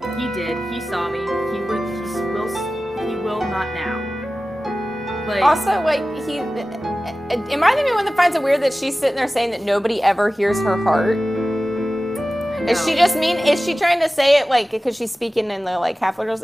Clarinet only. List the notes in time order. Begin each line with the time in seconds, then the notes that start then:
0.04 B4
0.88 G4
1.72 F4
2.15 G4
2.57 A4
3.41 B4
4.23 C#5
4.67 B4
6.00 A4
6.88 G#4
10.49 G4
10.93 A4
12.17 D5
12.58 C5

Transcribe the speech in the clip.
He did. He saw me. He would. He will. s- He will not now. Like Also, like he, uh, uh, am I the only one that finds it weird that she's sitting there saying that nobody ever hears her heart? Is she just mean? Is she trying to say it like because she's speaking in the like half literals?